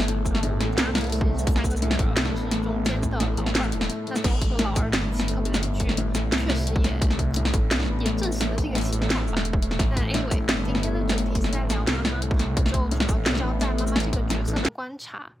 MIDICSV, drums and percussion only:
0, 0, Header, 1, 2, 480
1, 0, Start_track
1, 0, Tempo, 346821
1, 113, Time_signature, 4, 2, 24, 8
1, 20325, End_track
2, 0, Start_track
2, 0, Title_t, "Drums"
2, 114, Note_on_c, 9, 42, 78
2, 252, Note_off_c, 9, 42, 0
2, 353, Note_on_c, 9, 36, 60
2, 356, Note_on_c, 9, 82, 71
2, 479, Note_on_c, 9, 40, 52
2, 491, Note_off_c, 9, 36, 0
2, 494, Note_off_c, 9, 82, 0
2, 595, Note_on_c, 9, 42, 77
2, 618, Note_off_c, 9, 40, 0
2, 733, Note_off_c, 9, 42, 0
2, 838, Note_on_c, 9, 40, 55
2, 838, Note_on_c, 9, 42, 61
2, 976, Note_off_c, 9, 40, 0
2, 976, Note_off_c, 9, 42, 0
2, 1076, Note_on_c, 9, 38, 115
2, 1076, Note_on_c, 9, 42, 79
2, 1214, Note_off_c, 9, 38, 0
2, 1214, Note_off_c, 9, 42, 0
2, 1315, Note_on_c, 9, 40, 83
2, 1315, Note_on_c, 9, 42, 64
2, 1358, Note_off_c, 9, 42, 0
2, 1358, Note_on_c, 9, 42, 48
2, 1396, Note_off_c, 9, 42, 0
2, 1396, Note_on_c, 9, 42, 41
2, 1439, Note_off_c, 9, 42, 0
2, 1439, Note_on_c, 9, 42, 36
2, 1454, Note_off_c, 9, 40, 0
2, 1477, Note_off_c, 9, 42, 0
2, 1477, Note_on_c, 9, 42, 28
2, 1517, Note_off_c, 9, 42, 0
2, 1517, Note_on_c, 9, 42, 23
2, 1555, Note_off_c, 9, 42, 0
2, 1555, Note_on_c, 9, 42, 81
2, 1675, Note_on_c, 9, 36, 108
2, 1693, Note_off_c, 9, 42, 0
2, 1813, Note_off_c, 9, 36, 0
2, 1918, Note_on_c, 9, 82, 71
2, 2034, Note_on_c, 9, 36, 114
2, 2036, Note_on_c, 9, 42, 79
2, 2056, Note_off_c, 9, 82, 0
2, 2156, Note_on_c, 9, 40, 57
2, 2172, Note_off_c, 9, 36, 0
2, 2174, Note_off_c, 9, 42, 0
2, 2273, Note_on_c, 9, 36, 56
2, 2277, Note_on_c, 9, 82, 67
2, 2295, Note_off_c, 9, 40, 0
2, 2358, Note_off_c, 9, 82, 0
2, 2358, Note_on_c, 9, 82, 56
2, 2412, Note_off_c, 9, 36, 0
2, 2441, Note_off_c, 9, 82, 0
2, 2441, Note_on_c, 9, 82, 42
2, 2521, Note_on_c, 9, 42, 78
2, 2579, Note_off_c, 9, 82, 0
2, 2640, Note_on_c, 9, 40, 83
2, 2659, Note_off_c, 9, 42, 0
2, 2754, Note_on_c, 9, 36, 105
2, 2756, Note_on_c, 9, 42, 65
2, 2779, Note_off_c, 9, 40, 0
2, 2893, Note_off_c, 9, 36, 0
2, 2894, Note_off_c, 9, 42, 0
2, 2999, Note_on_c, 9, 38, 117
2, 2999, Note_on_c, 9, 42, 82
2, 3120, Note_on_c, 9, 40, 54
2, 3137, Note_off_c, 9, 38, 0
2, 3137, Note_off_c, 9, 42, 0
2, 3258, Note_off_c, 9, 40, 0
2, 3480, Note_on_c, 9, 40, 57
2, 3480, Note_on_c, 9, 42, 81
2, 3618, Note_off_c, 9, 40, 0
2, 3618, Note_off_c, 9, 42, 0
2, 3957, Note_on_c, 9, 40, 87
2, 3957, Note_on_c, 9, 42, 87
2, 4096, Note_off_c, 9, 40, 0
2, 4096, Note_off_c, 9, 42, 0
2, 4193, Note_on_c, 9, 82, 68
2, 4194, Note_on_c, 9, 36, 61
2, 4332, Note_off_c, 9, 36, 0
2, 4332, Note_off_c, 9, 82, 0
2, 4430, Note_on_c, 9, 40, 57
2, 4430, Note_on_c, 9, 42, 80
2, 4569, Note_off_c, 9, 40, 0
2, 4569, Note_off_c, 9, 42, 0
2, 4669, Note_on_c, 9, 42, 64
2, 4793, Note_on_c, 9, 40, 58
2, 4808, Note_off_c, 9, 42, 0
2, 4913, Note_on_c, 9, 38, 122
2, 4913, Note_on_c, 9, 42, 82
2, 4932, Note_off_c, 9, 40, 0
2, 5034, Note_on_c, 9, 82, 40
2, 5052, Note_off_c, 9, 38, 0
2, 5052, Note_off_c, 9, 42, 0
2, 5151, Note_on_c, 9, 42, 70
2, 5172, Note_off_c, 9, 82, 0
2, 5273, Note_on_c, 9, 40, 85
2, 5290, Note_off_c, 9, 42, 0
2, 5392, Note_on_c, 9, 42, 83
2, 5411, Note_off_c, 9, 40, 0
2, 5530, Note_off_c, 9, 42, 0
2, 5633, Note_on_c, 9, 42, 38
2, 5753, Note_on_c, 9, 40, 54
2, 5753, Note_on_c, 9, 82, 71
2, 5771, Note_off_c, 9, 42, 0
2, 5872, Note_on_c, 9, 36, 120
2, 5873, Note_off_c, 9, 40, 0
2, 5873, Note_on_c, 9, 40, 56
2, 5873, Note_on_c, 9, 42, 89
2, 5873, Note_on_c, 9, 49, 107
2, 5891, Note_off_c, 9, 82, 0
2, 6011, Note_off_c, 9, 36, 0
2, 6011, Note_off_c, 9, 40, 0
2, 6011, Note_off_c, 9, 42, 0
2, 6011, Note_off_c, 9, 49, 0
2, 6111, Note_on_c, 9, 42, 74
2, 6112, Note_on_c, 9, 36, 62
2, 6249, Note_off_c, 9, 42, 0
2, 6250, Note_off_c, 9, 36, 0
2, 6351, Note_on_c, 9, 40, 81
2, 6351, Note_on_c, 9, 42, 86
2, 6490, Note_off_c, 9, 40, 0
2, 6490, Note_off_c, 9, 42, 0
2, 6589, Note_on_c, 9, 42, 69
2, 6589, Note_on_c, 9, 82, 70
2, 6590, Note_on_c, 9, 36, 106
2, 6727, Note_off_c, 9, 42, 0
2, 6727, Note_off_c, 9, 82, 0
2, 6729, Note_off_c, 9, 36, 0
2, 6828, Note_on_c, 9, 38, 121
2, 6828, Note_on_c, 9, 40, 57
2, 6828, Note_on_c, 9, 42, 86
2, 6967, Note_off_c, 9, 38, 0
2, 6967, Note_off_c, 9, 40, 0
2, 6967, Note_off_c, 9, 42, 0
2, 7191, Note_on_c, 9, 40, 58
2, 7309, Note_on_c, 9, 42, 82
2, 7329, Note_off_c, 9, 40, 0
2, 7448, Note_off_c, 9, 42, 0
2, 7548, Note_on_c, 9, 42, 71
2, 7669, Note_on_c, 9, 40, 84
2, 7669, Note_on_c, 9, 82, 64
2, 7686, Note_off_c, 9, 42, 0
2, 7789, Note_on_c, 9, 42, 86
2, 7808, Note_off_c, 9, 40, 0
2, 7808, Note_off_c, 9, 82, 0
2, 7927, Note_off_c, 9, 42, 0
2, 8025, Note_on_c, 9, 42, 72
2, 8029, Note_on_c, 9, 36, 66
2, 8151, Note_on_c, 9, 40, 53
2, 8163, Note_off_c, 9, 42, 0
2, 8167, Note_off_c, 9, 36, 0
2, 8266, Note_on_c, 9, 42, 87
2, 8289, Note_off_c, 9, 40, 0
2, 8405, Note_off_c, 9, 42, 0
2, 8508, Note_on_c, 9, 40, 56
2, 8508, Note_on_c, 9, 42, 69
2, 8508, Note_on_c, 9, 82, 68
2, 8646, Note_off_c, 9, 40, 0
2, 8646, Note_off_c, 9, 42, 0
2, 8646, Note_off_c, 9, 82, 0
2, 8750, Note_on_c, 9, 38, 127
2, 8750, Note_on_c, 9, 42, 87
2, 8888, Note_off_c, 9, 38, 0
2, 8888, Note_off_c, 9, 42, 0
2, 8991, Note_on_c, 9, 40, 82
2, 8991, Note_on_c, 9, 82, 37
2, 9129, Note_off_c, 9, 40, 0
2, 9129, Note_off_c, 9, 82, 0
2, 9230, Note_on_c, 9, 42, 84
2, 9352, Note_on_c, 9, 36, 116
2, 9368, Note_off_c, 9, 42, 0
2, 9471, Note_on_c, 9, 40, 56
2, 9471, Note_on_c, 9, 42, 69
2, 9490, Note_off_c, 9, 36, 0
2, 9609, Note_off_c, 9, 40, 0
2, 9609, Note_off_c, 9, 42, 0
2, 9709, Note_on_c, 9, 36, 127
2, 9713, Note_on_c, 9, 42, 84
2, 9834, Note_on_c, 9, 40, 54
2, 9848, Note_off_c, 9, 36, 0
2, 9851, Note_off_c, 9, 42, 0
2, 9949, Note_on_c, 9, 36, 65
2, 9952, Note_on_c, 9, 42, 70
2, 9972, Note_off_c, 9, 40, 0
2, 10087, Note_off_c, 9, 36, 0
2, 10091, Note_off_c, 9, 42, 0
2, 10189, Note_on_c, 9, 42, 81
2, 10313, Note_on_c, 9, 40, 81
2, 10328, Note_off_c, 9, 42, 0
2, 10430, Note_on_c, 9, 36, 113
2, 10431, Note_on_c, 9, 42, 66
2, 10431, Note_on_c, 9, 82, 67
2, 10452, Note_off_c, 9, 40, 0
2, 10568, Note_off_c, 9, 36, 0
2, 10569, Note_off_c, 9, 42, 0
2, 10569, Note_off_c, 9, 82, 0
2, 10673, Note_on_c, 9, 38, 125
2, 10673, Note_on_c, 9, 42, 84
2, 10794, Note_on_c, 9, 40, 51
2, 10811, Note_off_c, 9, 38, 0
2, 10811, Note_off_c, 9, 42, 0
2, 10832, Note_off_c, 9, 40, 0
2, 10832, Note_on_c, 9, 40, 40
2, 10876, Note_off_c, 9, 40, 0
2, 10876, Note_on_c, 9, 40, 34
2, 11014, Note_off_c, 9, 40, 0
2, 11151, Note_on_c, 9, 40, 52
2, 11151, Note_on_c, 9, 42, 83
2, 11290, Note_off_c, 9, 40, 0
2, 11290, Note_off_c, 9, 42, 0
2, 11393, Note_on_c, 9, 42, 72
2, 11515, Note_on_c, 9, 82, 65
2, 11531, Note_off_c, 9, 42, 0
2, 11635, Note_on_c, 9, 40, 75
2, 11635, Note_on_c, 9, 42, 82
2, 11654, Note_off_c, 9, 82, 0
2, 11773, Note_off_c, 9, 40, 0
2, 11773, Note_off_c, 9, 42, 0
2, 11873, Note_on_c, 9, 36, 62
2, 11875, Note_on_c, 9, 42, 67
2, 12011, Note_off_c, 9, 36, 0
2, 12013, Note_off_c, 9, 42, 0
2, 12113, Note_on_c, 9, 40, 50
2, 12113, Note_on_c, 9, 42, 75
2, 12152, Note_off_c, 9, 42, 0
2, 12152, Note_on_c, 9, 42, 63
2, 12198, Note_off_c, 9, 42, 0
2, 12198, Note_on_c, 9, 42, 52
2, 12251, Note_off_c, 9, 40, 0
2, 12336, Note_off_c, 9, 42, 0
2, 12353, Note_on_c, 9, 42, 65
2, 12353, Note_on_c, 9, 82, 68
2, 12478, Note_on_c, 9, 40, 50
2, 12491, Note_off_c, 9, 42, 0
2, 12491, Note_off_c, 9, 82, 0
2, 12597, Note_on_c, 9, 38, 127
2, 12597, Note_on_c, 9, 42, 79
2, 12617, Note_off_c, 9, 40, 0
2, 12736, Note_off_c, 9, 38, 0
2, 12736, Note_off_c, 9, 42, 0
2, 12840, Note_on_c, 9, 82, 37
2, 12963, Note_on_c, 9, 40, 81
2, 12978, Note_off_c, 9, 82, 0
2, 13080, Note_on_c, 9, 42, 81
2, 13101, Note_off_c, 9, 40, 0
2, 13194, Note_on_c, 9, 36, 117
2, 13218, Note_off_c, 9, 42, 0
2, 13320, Note_on_c, 9, 42, 68
2, 13333, Note_off_c, 9, 36, 0
2, 13439, Note_on_c, 9, 40, 51
2, 13459, Note_off_c, 9, 42, 0
2, 13553, Note_on_c, 9, 36, 121
2, 13558, Note_off_c, 9, 40, 0
2, 13558, Note_on_c, 9, 40, 53
2, 13558, Note_on_c, 9, 42, 76
2, 13691, Note_off_c, 9, 36, 0
2, 13697, Note_off_c, 9, 40, 0
2, 13697, Note_off_c, 9, 42, 0
2, 13793, Note_on_c, 9, 36, 61
2, 13796, Note_on_c, 9, 42, 68
2, 13931, Note_off_c, 9, 36, 0
2, 13934, Note_off_c, 9, 42, 0
2, 14035, Note_on_c, 9, 40, 74
2, 14035, Note_on_c, 9, 42, 78
2, 14174, Note_off_c, 9, 40, 0
2, 14174, Note_off_c, 9, 42, 0
2, 14273, Note_on_c, 9, 36, 105
2, 14275, Note_on_c, 9, 42, 61
2, 14275, Note_on_c, 9, 82, 73
2, 14411, Note_off_c, 9, 36, 0
2, 14414, Note_off_c, 9, 42, 0
2, 14414, Note_off_c, 9, 82, 0
2, 14516, Note_on_c, 9, 38, 122
2, 14516, Note_on_c, 9, 40, 53
2, 14516, Note_on_c, 9, 42, 75
2, 14654, Note_off_c, 9, 38, 0
2, 14654, Note_off_c, 9, 40, 0
2, 14654, Note_off_c, 9, 42, 0
2, 14876, Note_on_c, 9, 40, 52
2, 14991, Note_on_c, 9, 42, 78
2, 15014, Note_off_c, 9, 40, 0
2, 15130, Note_off_c, 9, 42, 0
2, 15354, Note_on_c, 9, 40, 78
2, 15354, Note_on_c, 9, 82, 66
2, 15471, Note_on_c, 9, 42, 77
2, 15492, Note_off_c, 9, 40, 0
2, 15492, Note_off_c, 9, 82, 0
2, 15610, Note_off_c, 9, 42, 0
2, 15710, Note_on_c, 9, 42, 68
2, 15713, Note_on_c, 9, 36, 60
2, 15836, Note_on_c, 9, 40, 51
2, 15849, Note_off_c, 9, 42, 0
2, 15851, Note_off_c, 9, 36, 0
2, 15953, Note_on_c, 9, 42, 77
2, 15975, Note_off_c, 9, 40, 0
2, 16091, Note_off_c, 9, 42, 0
2, 16192, Note_on_c, 9, 40, 54
2, 16192, Note_on_c, 9, 42, 63
2, 16192, Note_on_c, 9, 82, 72
2, 16330, Note_off_c, 9, 40, 0
2, 16330, Note_off_c, 9, 42, 0
2, 16330, Note_off_c, 9, 82, 0
2, 16433, Note_on_c, 9, 38, 119
2, 16433, Note_on_c, 9, 42, 80
2, 16572, Note_off_c, 9, 38, 0
2, 16572, Note_off_c, 9, 42, 0
2, 16675, Note_on_c, 9, 40, 85
2, 16675, Note_on_c, 9, 82, 41
2, 16813, Note_off_c, 9, 40, 0
2, 16813, Note_off_c, 9, 82, 0
2, 16912, Note_on_c, 9, 42, 74
2, 17036, Note_on_c, 9, 36, 109
2, 17051, Note_off_c, 9, 42, 0
2, 17153, Note_on_c, 9, 40, 52
2, 17153, Note_on_c, 9, 42, 65
2, 17174, Note_off_c, 9, 36, 0
2, 17292, Note_off_c, 9, 40, 0
2, 17292, Note_off_c, 9, 42, 0
2, 17394, Note_on_c, 9, 36, 117
2, 17394, Note_on_c, 9, 42, 81
2, 17517, Note_on_c, 9, 40, 54
2, 17532, Note_off_c, 9, 36, 0
2, 17532, Note_off_c, 9, 42, 0
2, 17632, Note_on_c, 9, 42, 67
2, 17634, Note_on_c, 9, 36, 58
2, 17656, Note_off_c, 9, 40, 0
2, 17770, Note_off_c, 9, 42, 0
2, 17772, Note_off_c, 9, 36, 0
2, 17874, Note_on_c, 9, 42, 76
2, 17995, Note_on_c, 9, 40, 84
2, 18012, Note_off_c, 9, 42, 0
2, 18113, Note_on_c, 9, 82, 75
2, 18114, Note_on_c, 9, 36, 102
2, 18133, Note_off_c, 9, 40, 0
2, 18251, Note_off_c, 9, 82, 0
2, 18252, Note_off_c, 9, 36, 0
2, 18353, Note_on_c, 9, 38, 114
2, 18353, Note_on_c, 9, 42, 77
2, 18477, Note_on_c, 9, 40, 55
2, 18491, Note_off_c, 9, 38, 0
2, 18491, Note_off_c, 9, 42, 0
2, 18616, Note_off_c, 9, 40, 0
2, 18836, Note_on_c, 9, 40, 55
2, 18836, Note_on_c, 9, 42, 81
2, 18974, Note_off_c, 9, 40, 0
2, 18974, Note_off_c, 9, 42, 0
2, 19078, Note_on_c, 9, 42, 65
2, 19199, Note_on_c, 9, 82, 71
2, 19216, Note_off_c, 9, 42, 0
2, 19317, Note_on_c, 9, 40, 85
2, 19337, Note_off_c, 9, 82, 0
2, 19378, Note_on_c, 9, 42, 83
2, 19455, Note_off_c, 9, 40, 0
2, 19517, Note_off_c, 9, 42, 0
2, 19553, Note_on_c, 9, 36, 61
2, 19555, Note_on_c, 9, 42, 71
2, 19692, Note_off_c, 9, 36, 0
2, 19694, Note_off_c, 9, 42, 0
2, 19794, Note_on_c, 9, 40, 56
2, 19794, Note_on_c, 9, 42, 81
2, 19933, Note_off_c, 9, 40, 0
2, 19933, Note_off_c, 9, 42, 0
2, 20033, Note_on_c, 9, 82, 72
2, 20155, Note_on_c, 9, 40, 59
2, 20172, Note_off_c, 9, 82, 0
2, 20274, Note_on_c, 9, 38, 120
2, 20274, Note_on_c, 9, 42, 83
2, 20293, Note_off_c, 9, 40, 0
2, 20325, Note_off_c, 9, 38, 0
2, 20325, Note_off_c, 9, 42, 0
2, 20325, End_track
0, 0, End_of_file